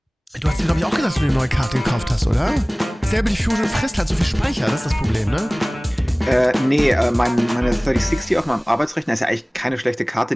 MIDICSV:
0, 0, Header, 1, 4, 480
1, 0, Start_track
1, 0, Key_signature, -2, "minor"
1, 0, Tempo, 468750
1, 469, Time_signature, 4, 2, 24, 8
1, 9746, End_track
2, 0, Start_track
2, 0, Title_t, "Clean electric guitar"
2, 0, Program_c, 0, 27
2, 472, Note_on_c, 0, 55, 97
2, 524, Note_off_c, 0, 55, 0
2, 710, Note_on_c, 0, 55, 76
2, 764, Note_off_c, 0, 55, 0
2, 945, Note_on_c, 0, 53, 99
2, 1037, Note_off_c, 0, 53, 0
2, 1076, Note_on_c, 0, 53, 75
2, 1153, Note_off_c, 0, 53, 0
2, 1190, Note_on_c, 0, 67, 80
2, 1280, Note_off_c, 0, 67, 0
2, 1559, Note_on_c, 0, 53, 78
2, 1786, Note_off_c, 0, 53, 0
2, 1801, Note_on_c, 0, 55, 75
2, 1875, Note_off_c, 0, 55, 0
2, 1909, Note_on_c, 0, 53, 105
2, 1999, Note_off_c, 0, 53, 0
2, 2041, Note_on_c, 0, 53, 77
2, 2115, Note_off_c, 0, 53, 0
2, 2520, Note_on_c, 0, 58, 75
2, 2595, Note_off_c, 0, 58, 0
2, 2866, Note_on_c, 0, 53, 107
2, 2958, Note_off_c, 0, 53, 0
2, 3103, Note_on_c, 0, 55, 102
2, 3196, Note_off_c, 0, 55, 0
2, 3586, Note_on_c, 0, 58, 76
2, 3816, Note_off_c, 0, 58, 0
2, 3827, Note_on_c, 0, 62, 84
2, 3918, Note_off_c, 0, 62, 0
2, 4306, Note_on_c, 0, 51, 101
2, 4362, Note_off_c, 0, 51, 0
2, 4548, Note_on_c, 0, 51, 78
2, 4602, Note_off_c, 0, 51, 0
2, 4786, Note_on_c, 0, 50, 104
2, 4878, Note_off_c, 0, 50, 0
2, 4920, Note_on_c, 0, 50, 77
2, 4995, Note_off_c, 0, 50, 0
2, 5027, Note_on_c, 0, 63, 83
2, 5118, Note_off_c, 0, 63, 0
2, 5400, Note_on_c, 0, 50, 81
2, 5627, Note_off_c, 0, 50, 0
2, 5639, Note_on_c, 0, 51, 77
2, 5714, Note_off_c, 0, 51, 0
2, 5746, Note_on_c, 0, 50, 106
2, 5838, Note_off_c, 0, 50, 0
2, 5879, Note_on_c, 0, 50, 82
2, 5954, Note_off_c, 0, 50, 0
2, 6360, Note_on_c, 0, 55, 78
2, 6435, Note_off_c, 0, 55, 0
2, 6706, Note_on_c, 0, 50, 104
2, 6798, Note_off_c, 0, 50, 0
2, 6953, Note_on_c, 0, 51, 100
2, 7041, Note_off_c, 0, 51, 0
2, 7431, Note_on_c, 0, 58, 75
2, 7484, Note_off_c, 0, 58, 0
2, 7564, Note_on_c, 0, 51, 75
2, 7661, Note_off_c, 0, 51, 0
2, 7673, Note_on_c, 0, 51, 89
2, 7725, Note_off_c, 0, 51, 0
2, 7801, Note_on_c, 0, 51, 107
2, 7846, Note_off_c, 0, 51, 0
2, 8149, Note_on_c, 0, 55, 91
2, 8372, Note_off_c, 0, 55, 0
2, 9746, End_track
3, 0, Start_track
3, 0, Title_t, "808-style bass"
3, 0, Program_c, 1, 38
3, 469, Note_on_c, 1, 31, 93
3, 636, Note_off_c, 1, 31, 0
3, 710, Note_on_c, 1, 38, 102
3, 797, Note_off_c, 1, 38, 0
3, 1189, Note_on_c, 1, 43, 93
3, 1276, Note_off_c, 1, 43, 0
3, 1321, Note_on_c, 1, 31, 96
3, 1426, Note_off_c, 1, 31, 0
3, 1432, Note_on_c, 1, 38, 45
3, 1535, Note_off_c, 1, 38, 0
3, 1561, Note_on_c, 1, 38, 90
3, 1633, Note_off_c, 1, 38, 0
3, 2149, Note_on_c, 1, 29, 87
3, 2236, Note_off_c, 1, 29, 0
3, 2273, Note_on_c, 1, 31, 90
3, 2349, Note_off_c, 1, 31, 0
3, 2382, Note_on_c, 1, 31, 96
3, 2553, Note_off_c, 1, 31, 0
3, 2626, Note_on_c, 1, 38, 102
3, 2715, Note_off_c, 1, 38, 0
3, 3100, Note_on_c, 1, 43, 96
3, 3192, Note_off_c, 1, 43, 0
3, 3236, Note_on_c, 1, 31, 97
3, 3390, Note_off_c, 1, 31, 0
3, 3476, Note_on_c, 1, 38, 89
3, 3551, Note_off_c, 1, 38, 0
3, 4069, Note_on_c, 1, 29, 89
3, 4156, Note_off_c, 1, 29, 0
3, 4199, Note_on_c, 1, 31, 89
3, 4272, Note_off_c, 1, 31, 0
3, 4315, Note_on_c, 1, 39, 98
3, 4479, Note_off_c, 1, 39, 0
3, 4544, Note_on_c, 1, 34, 98
3, 4634, Note_off_c, 1, 34, 0
3, 5023, Note_on_c, 1, 27, 92
3, 5113, Note_off_c, 1, 27, 0
3, 5163, Note_on_c, 1, 39, 100
3, 5268, Note_off_c, 1, 39, 0
3, 5274, Note_on_c, 1, 34, 44
3, 5376, Note_off_c, 1, 34, 0
3, 5399, Note_on_c, 1, 34, 90
3, 5472, Note_off_c, 1, 34, 0
3, 5988, Note_on_c, 1, 34, 84
3, 6076, Note_off_c, 1, 34, 0
3, 6127, Note_on_c, 1, 39, 88
3, 6196, Note_off_c, 1, 39, 0
3, 6224, Note_on_c, 1, 39, 97
3, 6394, Note_off_c, 1, 39, 0
3, 6466, Note_on_c, 1, 34, 107
3, 6555, Note_off_c, 1, 34, 0
3, 6948, Note_on_c, 1, 27, 94
3, 7036, Note_off_c, 1, 27, 0
3, 7079, Note_on_c, 1, 39, 94
3, 7232, Note_off_c, 1, 39, 0
3, 7319, Note_on_c, 1, 34, 89
3, 7392, Note_off_c, 1, 34, 0
3, 7800, Note_on_c, 1, 27, 87
3, 8091, Note_off_c, 1, 27, 0
3, 8146, Note_on_c, 1, 31, 93
3, 8370, Note_off_c, 1, 31, 0
3, 9746, End_track
4, 0, Start_track
4, 0, Title_t, "Drums"
4, 469, Note_on_c, 9, 36, 116
4, 471, Note_on_c, 9, 42, 34
4, 571, Note_off_c, 9, 36, 0
4, 573, Note_off_c, 9, 42, 0
4, 605, Note_on_c, 9, 38, 58
4, 707, Note_off_c, 9, 38, 0
4, 709, Note_on_c, 9, 42, 80
4, 710, Note_on_c, 9, 36, 113
4, 812, Note_off_c, 9, 42, 0
4, 813, Note_off_c, 9, 36, 0
4, 842, Note_on_c, 9, 42, 43
4, 843, Note_on_c, 9, 38, 49
4, 944, Note_off_c, 9, 42, 0
4, 946, Note_off_c, 9, 38, 0
4, 947, Note_on_c, 9, 38, 123
4, 948, Note_on_c, 9, 39, 109
4, 948, Note_on_c, 9, 42, 32
4, 951, Note_off_c, 9, 42, 0
4, 951, Note_on_c, 9, 42, 93
4, 1050, Note_off_c, 9, 38, 0
4, 1051, Note_off_c, 9, 39, 0
4, 1053, Note_off_c, 9, 42, 0
4, 1181, Note_on_c, 9, 42, 67
4, 1189, Note_off_c, 9, 42, 0
4, 1189, Note_on_c, 9, 42, 77
4, 1191, Note_on_c, 9, 36, 97
4, 1291, Note_off_c, 9, 42, 0
4, 1293, Note_off_c, 9, 36, 0
4, 1322, Note_on_c, 9, 38, 62
4, 1323, Note_on_c, 9, 42, 44
4, 1424, Note_off_c, 9, 38, 0
4, 1426, Note_off_c, 9, 42, 0
4, 1427, Note_on_c, 9, 42, 97
4, 1429, Note_off_c, 9, 42, 0
4, 1429, Note_on_c, 9, 42, 35
4, 1531, Note_off_c, 9, 42, 0
4, 1668, Note_on_c, 9, 42, 80
4, 1770, Note_off_c, 9, 42, 0
4, 1790, Note_on_c, 9, 38, 47
4, 1803, Note_on_c, 9, 42, 46
4, 1893, Note_off_c, 9, 38, 0
4, 1905, Note_off_c, 9, 42, 0
4, 1908, Note_on_c, 9, 38, 108
4, 1908, Note_on_c, 9, 42, 89
4, 1911, Note_off_c, 9, 42, 0
4, 1911, Note_on_c, 9, 39, 105
4, 1911, Note_on_c, 9, 42, 33
4, 2010, Note_off_c, 9, 38, 0
4, 2013, Note_off_c, 9, 39, 0
4, 2013, Note_off_c, 9, 42, 0
4, 2150, Note_on_c, 9, 42, 86
4, 2154, Note_off_c, 9, 42, 0
4, 2154, Note_on_c, 9, 42, 72
4, 2256, Note_off_c, 9, 42, 0
4, 2274, Note_on_c, 9, 36, 97
4, 2282, Note_on_c, 9, 42, 46
4, 2377, Note_off_c, 9, 36, 0
4, 2382, Note_on_c, 9, 36, 117
4, 2385, Note_off_c, 9, 42, 0
4, 2388, Note_on_c, 9, 42, 34
4, 2390, Note_off_c, 9, 42, 0
4, 2390, Note_on_c, 9, 42, 93
4, 2484, Note_off_c, 9, 36, 0
4, 2492, Note_off_c, 9, 42, 0
4, 2523, Note_on_c, 9, 38, 61
4, 2626, Note_off_c, 9, 38, 0
4, 2626, Note_on_c, 9, 42, 71
4, 2627, Note_on_c, 9, 36, 93
4, 2628, Note_off_c, 9, 42, 0
4, 2628, Note_on_c, 9, 42, 75
4, 2729, Note_off_c, 9, 36, 0
4, 2730, Note_off_c, 9, 42, 0
4, 2754, Note_on_c, 9, 38, 51
4, 2760, Note_on_c, 9, 42, 43
4, 2856, Note_off_c, 9, 38, 0
4, 2863, Note_off_c, 9, 42, 0
4, 2869, Note_on_c, 9, 39, 112
4, 2869, Note_on_c, 9, 42, 89
4, 2871, Note_on_c, 9, 38, 115
4, 2971, Note_off_c, 9, 39, 0
4, 2972, Note_off_c, 9, 42, 0
4, 2973, Note_off_c, 9, 38, 0
4, 3100, Note_on_c, 9, 36, 88
4, 3108, Note_on_c, 9, 42, 69
4, 3109, Note_off_c, 9, 42, 0
4, 3109, Note_on_c, 9, 42, 81
4, 3202, Note_off_c, 9, 36, 0
4, 3211, Note_off_c, 9, 42, 0
4, 3240, Note_on_c, 9, 42, 46
4, 3342, Note_off_c, 9, 42, 0
4, 3347, Note_on_c, 9, 42, 86
4, 3348, Note_off_c, 9, 42, 0
4, 3348, Note_on_c, 9, 42, 36
4, 3450, Note_off_c, 9, 42, 0
4, 3477, Note_on_c, 9, 42, 45
4, 3579, Note_off_c, 9, 42, 0
4, 3586, Note_on_c, 9, 42, 70
4, 3587, Note_off_c, 9, 42, 0
4, 3587, Note_on_c, 9, 42, 76
4, 3689, Note_off_c, 9, 42, 0
4, 3720, Note_on_c, 9, 42, 46
4, 3723, Note_on_c, 9, 38, 111
4, 3820, Note_off_c, 9, 42, 0
4, 3820, Note_on_c, 9, 42, 92
4, 3825, Note_off_c, 9, 38, 0
4, 3826, Note_off_c, 9, 42, 0
4, 3826, Note_on_c, 9, 39, 110
4, 3826, Note_on_c, 9, 42, 33
4, 3929, Note_off_c, 9, 39, 0
4, 3929, Note_off_c, 9, 42, 0
4, 4065, Note_on_c, 9, 42, 68
4, 4066, Note_off_c, 9, 42, 0
4, 4066, Note_on_c, 9, 42, 84
4, 4168, Note_off_c, 9, 42, 0
4, 4199, Note_on_c, 9, 42, 46
4, 4200, Note_on_c, 9, 38, 41
4, 4301, Note_off_c, 9, 42, 0
4, 4302, Note_off_c, 9, 38, 0
4, 4308, Note_on_c, 9, 42, 35
4, 4309, Note_off_c, 9, 42, 0
4, 4309, Note_on_c, 9, 42, 95
4, 4314, Note_on_c, 9, 36, 105
4, 4412, Note_off_c, 9, 42, 0
4, 4416, Note_off_c, 9, 36, 0
4, 4440, Note_on_c, 9, 38, 50
4, 4543, Note_off_c, 9, 38, 0
4, 4543, Note_on_c, 9, 42, 73
4, 4544, Note_on_c, 9, 36, 104
4, 4548, Note_off_c, 9, 42, 0
4, 4548, Note_on_c, 9, 42, 74
4, 4647, Note_off_c, 9, 36, 0
4, 4650, Note_off_c, 9, 42, 0
4, 4679, Note_on_c, 9, 38, 51
4, 4681, Note_on_c, 9, 42, 42
4, 4781, Note_off_c, 9, 38, 0
4, 4783, Note_off_c, 9, 42, 0
4, 4785, Note_on_c, 9, 38, 111
4, 4787, Note_on_c, 9, 42, 94
4, 4789, Note_off_c, 9, 42, 0
4, 4789, Note_on_c, 9, 39, 116
4, 4789, Note_on_c, 9, 42, 34
4, 4888, Note_off_c, 9, 38, 0
4, 4892, Note_off_c, 9, 39, 0
4, 4892, Note_off_c, 9, 42, 0
4, 5024, Note_on_c, 9, 36, 91
4, 5027, Note_on_c, 9, 42, 64
4, 5029, Note_off_c, 9, 42, 0
4, 5029, Note_on_c, 9, 42, 76
4, 5126, Note_off_c, 9, 36, 0
4, 5132, Note_off_c, 9, 42, 0
4, 5162, Note_on_c, 9, 42, 46
4, 5163, Note_on_c, 9, 38, 54
4, 5264, Note_off_c, 9, 42, 0
4, 5265, Note_off_c, 9, 38, 0
4, 5268, Note_on_c, 9, 42, 98
4, 5271, Note_off_c, 9, 42, 0
4, 5271, Note_on_c, 9, 42, 34
4, 5373, Note_off_c, 9, 42, 0
4, 5508, Note_on_c, 9, 42, 64
4, 5511, Note_off_c, 9, 42, 0
4, 5511, Note_on_c, 9, 42, 78
4, 5614, Note_off_c, 9, 42, 0
4, 5640, Note_on_c, 9, 38, 53
4, 5640, Note_on_c, 9, 42, 44
4, 5742, Note_off_c, 9, 38, 0
4, 5742, Note_off_c, 9, 42, 0
4, 5749, Note_on_c, 9, 38, 118
4, 5749, Note_on_c, 9, 39, 118
4, 5749, Note_on_c, 9, 42, 33
4, 5751, Note_off_c, 9, 42, 0
4, 5751, Note_on_c, 9, 42, 82
4, 5851, Note_off_c, 9, 38, 0
4, 5851, Note_off_c, 9, 39, 0
4, 5854, Note_off_c, 9, 42, 0
4, 5981, Note_on_c, 9, 42, 69
4, 5989, Note_off_c, 9, 42, 0
4, 5989, Note_on_c, 9, 42, 85
4, 6092, Note_off_c, 9, 42, 0
4, 6121, Note_on_c, 9, 42, 43
4, 6128, Note_on_c, 9, 36, 93
4, 6224, Note_off_c, 9, 42, 0
4, 6226, Note_off_c, 9, 36, 0
4, 6226, Note_on_c, 9, 36, 112
4, 6227, Note_on_c, 9, 42, 92
4, 6231, Note_off_c, 9, 42, 0
4, 6231, Note_on_c, 9, 42, 32
4, 6328, Note_off_c, 9, 36, 0
4, 6333, Note_off_c, 9, 42, 0
4, 6355, Note_on_c, 9, 38, 62
4, 6457, Note_off_c, 9, 38, 0
4, 6466, Note_on_c, 9, 36, 93
4, 6467, Note_on_c, 9, 42, 72
4, 6470, Note_off_c, 9, 42, 0
4, 6470, Note_on_c, 9, 42, 76
4, 6569, Note_off_c, 9, 36, 0
4, 6573, Note_off_c, 9, 42, 0
4, 6599, Note_on_c, 9, 42, 43
4, 6700, Note_on_c, 9, 38, 127
4, 6702, Note_off_c, 9, 42, 0
4, 6706, Note_on_c, 9, 39, 114
4, 6706, Note_on_c, 9, 42, 32
4, 6708, Note_off_c, 9, 42, 0
4, 6708, Note_on_c, 9, 42, 81
4, 6802, Note_off_c, 9, 38, 0
4, 6808, Note_off_c, 9, 39, 0
4, 6811, Note_off_c, 9, 42, 0
4, 6942, Note_on_c, 9, 42, 78
4, 6946, Note_off_c, 9, 42, 0
4, 6946, Note_on_c, 9, 42, 77
4, 6950, Note_on_c, 9, 38, 99
4, 7049, Note_off_c, 9, 42, 0
4, 7052, Note_off_c, 9, 38, 0
4, 7079, Note_on_c, 9, 42, 42
4, 7181, Note_off_c, 9, 42, 0
4, 7184, Note_on_c, 9, 42, 100
4, 7189, Note_off_c, 9, 42, 0
4, 7189, Note_on_c, 9, 42, 34
4, 7291, Note_off_c, 9, 42, 0
4, 7315, Note_on_c, 9, 42, 47
4, 7417, Note_off_c, 9, 42, 0
4, 7429, Note_on_c, 9, 42, 77
4, 7432, Note_off_c, 9, 42, 0
4, 7432, Note_on_c, 9, 42, 75
4, 7534, Note_off_c, 9, 42, 0
4, 7556, Note_on_c, 9, 38, 116
4, 7559, Note_on_c, 9, 42, 41
4, 7658, Note_off_c, 9, 38, 0
4, 7662, Note_off_c, 9, 42, 0
4, 7666, Note_on_c, 9, 42, 85
4, 7669, Note_off_c, 9, 42, 0
4, 7669, Note_on_c, 9, 39, 107
4, 7669, Note_on_c, 9, 42, 31
4, 7772, Note_off_c, 9, 39, 0
4, 7772, Note_off_c, 9, 42, 0
4, 7904, Note_on_c, 9, 38, 106
4, 7908, Note_on_c, 9, 42, 76
4, 7909, Note_off_c, 9, 42, 0
4, 7909, Note_on_c, 9, 42, 75
4, 8006, Note_off_c, 9, 38, 0
4, 8012, Note_off_c, 9, 42, 0
4, 8038, Note_on_c, 9, 42, 39
4, 8141, Note_off_c, 9, 42, 0
4, 8150, Note_on_c, 9, 38, 108
4, 8150, Note_on_c, 9, 43, 107
4, 8150, Note_on_c, 9, 46, 87
4, 8252, Note_off_c, 9, 38, 0
4, 8252, Note_off_c, 9, 43, 0
4, 8252, Note_off_c, 9, 46, 0
4, 9746, End_track
0, 0, End_of_file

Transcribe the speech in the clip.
du hast ja glaube ich auch gesagt, dass du eine neue Karte gekauft hast, oder? Stable Diffusion frisst halt so viel Speicher, das ist das Problem, ne? Äh, nee, äh, mein, meine 3060 auf meinem Arbeitsrechner ist ja eigentlich keine schlechte Karte,